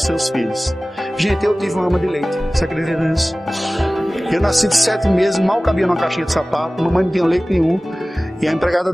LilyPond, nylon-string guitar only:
\new Staff \with { instrumentName = "Nylon-string guitar" } { \time 2/4 \key e \minor \tempo 4 = 96 c8 <c' e' g'>8 g,8 <c' e' g'>8 | g,8 <g b d'>8 d8 <g b d'>8 | c8 <g c' e'>8 g,8 <g c' e'>8 | e8 <b e' g'>8 b,8 <b e' g'>8 |
e8 <b e' g'>8 b,8 <b e' g'>8 | b,8 <b dis' fis'>8 fis,8 <b dis' fis'>8 | d8 <a d' fis'>8 a,8 <a d' fis'>8 | }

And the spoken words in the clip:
seus filhos. Gente, eu tive uma ama de leite. Você acredita nisso? Eu nasci de sete meses, mal cabia numa caixinha de sapato, mamãe não tinha leite nenhum. E a empregada